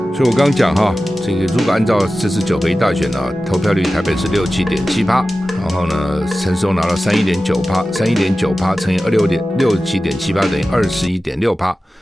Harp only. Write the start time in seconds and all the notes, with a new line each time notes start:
Already playing: F#3 G#3 A3 C#4 F#4 A4 C#5
0.25 G#3 G#4
0.35 F#3 F#4
0.56 A3 A4
0.76 B3 B4
0.97 E3 E4
1.28 F#3 F#4
1.48 E3 E4
1.59 G#3 G#4
1.89 F#3 F#4
2.41 B3 B4
2.61 E3 E4
2.92 F#3 F#4
3.13 E3 E4
3.23 G#3 G#4
3.54 F#3 F#4
3.64 E3 E4
3.84 G#3 G#4
4.05 C#4 C#5
4.26 F#3 F#4
4.57 G#3 G#4
4.77 F#3 F#4
4.87 A3 A4
5.18 G#3 G#4
5.70 C#4 C#5
5.90 F#3 F#4
6.21 G#3 G#4
6.41 F#3 F#4
6.52 A3 A4
6.83 G#3 G#4
6.93 F#3 F#4
7.13 A3 A4
7.34 B3 B4
7.54 E3 E4
7.85 F#3 F#4
8.06 E3 E4
8.16 G#3 G#4
8.47 F#3 F#4
8.98 B3 B4
9.19 E3 E4
9.50 F#3 F#4
9.70 E3 E4
9.81 G#3 G#4
10.11 F#3 F#4
10.22 E3 E4
10.42 G#3 G#4
10.63 C#4 C#5
10.83 F#3 F#4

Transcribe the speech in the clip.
所以我刚刚讲哈，这个如果按照这次九合一大选呢，投票率台北是六七点七趴，然后呢，陈时中拿到三一点九趴，三一点九趴乘以二六点六七点七八等于二十一点六趴。